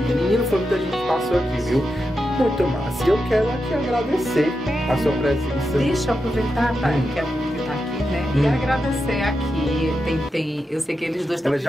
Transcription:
Already playing: fingered electric bass B1, analog synth pad C#3 F#3 B3 C#4 D#4
0.07 twelve-string acoustic guitar B3, overdriven electric guitar C#4 D#4 A#4
0.12 overdriven electric guitar F#3
0.49 overdriven electric guitar B2 D#3 F#3 C#4 D#4 A#4
0.90 twelve-string acoustic guitar B3, overdriven electric guitar C#4 D#4 A#4, clean electric guitar F#4
0.94 overdriven electric guitar F#3
1.32 fingered electric bass B1, overdriven electric guitar B2 D#3 F#3 B3 D#4 B4, analog synth pad D#3 F#3 B3 D#4 F#4
1.74 overdriven electric guitar B3 D#4 B4
1.79 overdriven electric guitar F#3
1.96 fingered electric bass A#1
2.17 overdriven electric guitar D#3 F#3 B3 D#4 B4, twelve-string acoustic guitar C#4, clean electric guitar G#4
2.57 fingered electric bass B1, overdriven electric guitar B3 D#4 B4
2.61 overdriven electric guitar F#3
2.99 fingered electric bass B1, overdriven electric guitar F#3 B3 D#4, clean electric guitar F#4
3.04 overdriven electric guitar B4
3.40 overdriven electric guitar B3 D#4 B4
3.45 overdriven electric guitar F#3
3.82 overdriven electric guitar B2 D#3 F#3 B3 D#4 B4
4.24 overdriven electric guitar B3 D#4 B4
4.28 overdriven electric guitar F#3
4.65 fingered electric bass B1, overdriven electric guitar B2 D#3 F#3 B3 D#4 B4, clean electric guitar D#4
5.06 overdriven electric guitar B3 D#4 B4
5.10 overdriven electric guitar F#3
5.29 fingered electric bass C#2
5.49 overdriven electric guitar B2 D#3 F#3 B3 D#4 B4, twelve-string acoustic guitar C#4
5.90 fingered electric bass B1, overdriven electric guitar B3 D#4 B4
5.94 overdriven electric guitar F#3
6.32 fingered electric bass B1, overdriven electric guitar F#3 B3 D#4
6.36 overdriven electric guitar B4
6.73 overdriven electric guitar B3 D#4 B4
6.78 overdriven electric guitar F#3
7.15 overdriven electric guitar B2 D#3 F#3 B3 D#4 B4
7.57 overdriven electric guitar B3 D#4 B4
7.61 overdriven electric guitar F#3
7.99 fingered electric bass C#2, overdriven electric guitar C#3 G#3 B3 E4 B4, analog synth pad C#3 E3 G#3 B3 C#4, twelve-string acoustic guitar D#4
8.40 overdriven electric guitar E4 B4
8.44 overdriven electric guitar B3
8.62 fingered electric bass B1
8.82 overdriven electric guitar C#3 G#3 B3 E4 B4, twelve-string acoustic guitar C#4
9.23 fingered electric bass C#2, overdriven electric guitar E4 B4
9.27 overdriven electric guitar B3
9.65 fingered electric bass C#2, overdriven electric guitar G#3 B3 E4
9.69 overdriven electric guitar B4
10.06 overdriven electric guitar E4 B4
10.11 overdriven electric guitar B3

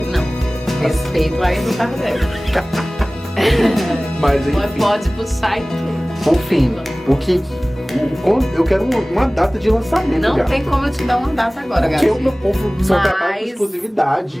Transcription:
Already playing: upright bass B1, string section B4 F#5 D#6
0.03 steel-string acoustic guitar F#3 B3 D#4 B4, shaker
0.15 upright bass B1, steel-string acoustic guitar B2 D#3 F#3 B3 D#4 B4, kick, shaker
0.41 steel-string acoustic guitar F#3 B3 D#4 B4, kick, shaker
0.55 shaker
0.67 steel-string acoustic guitar B2 D#3 F#3 B3 D#4 B4, snare, shaker
0.92 upright bass C#2, steel-string acoustic guitar F#3 B3 D#4 B4, kick, shaker
1.05 steel-string acoustic guitar F#3 B3 D#4 B4, shaker
1.18 kick, shaker
1.31 steel-string acoustic guitar F#3 B3 D#4 B4
1.44 upright bass B1, steel-string acoustic guitar F#3 B3 D#4 B4, kick, shaker
1.57 steel-string acoustic guitar B2 D#3 F#3 B3 D#4 B4
1.70 snare, shaker
1.95 steel-string acoustic guitar F#3 B3 D#4 B4, shaker
2.08 steel-string acoustic guitar F#3 B3 D#4 B4, shaker
2.21 upright bass E2, steel-string acoustic guitar E3 G#3 B3 E4 G#4, string section B4 G#5 E6, kick, shaker
2.35 snare
2.47 steel-string acoustic guitar G#3 B3 E4 G#4, kick, shaker
2.61 shaker
2.73 steel-string acoustic guitar E3 G#3 B3 E4 G#4, snare, shaker
2.98 upright bass F#2, steel-string acoustic guitar G#3 B3 E4 G#4, kick, shaker
3.11 steel-string acoustic guitar B3 E4 G#4
3.24 shaker
3.38 steel-string acoustic guitar B3 E4 G#4
3.50 upright bass E2, steel-string acoustic guitar G#3 B3 E4 G#4, kick, shaker
3.63 steel-string acoustic guitar E3 G#3 B3 E4 G#4, shaker
3.76 snare, shaker
4.01 steel-string acoustic guitar G#3 B3 E4 G#4, shaker
4.14 steel-string acoustic guitar B3 E4 G#4
4.27 upright bass E2, steel-string acoustic guitar E3 G#3 B3 E4 G#4, kick, shaker
4.41 snare
4.53 steel-string acoustic guitar G#3 B3 E4 G#4, kick, shaker
4.67 shaker
4.78 steel-string acoustic guitar E3 G#3 B3 E4 G#4, snare, shaker
5.04 upright bass F#2, steel-string acoustic guitar G#3 B3 E4 G#4, kick, shaker
5.17 steel-string acoustic guitar B3 E4 G#4
5.31 kick
5.43 steel-string acoustic guitar B3 E4 G#4
5.57 upright bass E2, steel-string acoustic guitar G#3 B3 E4 G#4
5.70 steel-string acoustic guitar E3 G#3 B3 E4 G#4
6.07 steel-string acoustic guitar G#3 B3 E4 G#4
6.21 steel-string acoustic guitar B3 E4 G#4, snare
6.34 upright bass B1, steel-string acoustic guitar B2 D#3 F#3 B3 D#4 B4, kick, crash
6.47 finger snap
6.59 kick, shaker
6.72 steel-string acoustic guitar F#3 B3 D#4 B4
6.85 steel-string acoustic guitar B2 D#3 F#3 B3 D#4 B4, finger snap, shaker
7.11 upright bass C#2, steel-string acoustic guitar F#3 B3 D#4 B4, kick, shaker
7.37 shaker
7.50 steel-string acoustic guitar F#3 B3 D#4 B4
7.62 upright bass B1, kick, shaker
7.76 steel-string acoustic guitar F#3 B3 D#4 B4
7.88 steel-string acoustic guitar B2 D#3 F#3 B3 D#4 B4, finger snap, shaker
8.15 steel-string acoustic guitar F#3 B3 D#4 B4, shaker
8.27 steel-string acoustic guitar F#3 B3 D#4 B4
8.40 upright bass B1, steel-string acoustic guitar B2 D#3 F#3 B3 D#4 B4, kick, shaker
8.66 kick, shaker
8.78 steel-string acoustic guitar F#3 B3 D#4 B4, shaker
8.91 steel-string acoustic guitar B2 D#3 F#3 B3 D#4 B4, finger snap, shaker
9.17 upright bass C#2, steel-string acoustic guitar F#3 B3 D#4 B4, kick, shaker
9.44 kick, shaker
9.56 steel-string acoustic guitar F#3 B3 D#4 B4
9.69 upright bass B1, kick, shaker
9.82 steel-string acoustic guitar F#3 B3 D#4 B4
9.95 steel-string acoustic guitar B2 D#3 F#3 B3 D#4 B4, finger snap, shaker
10.20 steel-string acoustic guitar F#3 B3 D#4 B4, shaker
10.33 steel-string acoustic guitar F#3 B3 D#4 B4
10.47 upright bass C#2, steel-string acoustic guitar C#3 F#3 B3 F#4 B4, kick, shaker
10.61 finger snap
10.72 kick, shaker
10.85 steel-string acoustic guitar B3 F#4 B4, shaker
10.98 steel-string acoustic guitar C#3 F#3 B3 F#4 B4, finger snap, shaker
11.23 upright bass D#2, steel-string acoustic guitar F#3 B3 F#4 B4, kick, shaker
11.37 shaker
11.50 shaker
11.62 steel-string acoustic guitar B3 F#4 B4
11.76 upright bass C#2, kick, shaker
11.89 steel-string acoustic guitar B3 F#4 B4
12.02 steel-string acoustic guitar C#3 F#3 B3 F#4 B4, finger snap, shaker
12.27 steel-string acoustic guitar F#3 B3 F#4 B4, shaker
12.40 steel-string acoustic guitar B3 F#4 B4
12.53 upright bass C#2, steel-string acoustic guitar C#3 F#3 B3 F#4 B4, kick, shaker
12.79 kick, shaker
12.92 steel-string acoustic guitar B3 F#4 B4, shaker
13.05 steel-string acoustic guitar C#3 F#3 B3 F#4 B4, finger snap, shaker

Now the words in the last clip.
Não, filho. Respeito aí do Tardelli. Mas enfim, pode puxar e tudo. por fim, Sim, o que o, eu quero uma, uma data de lançamento, Não gato. tem como eu te dar uma data agora, Porque o gatinha. meu povo só trabalha com Mas- exclusividade.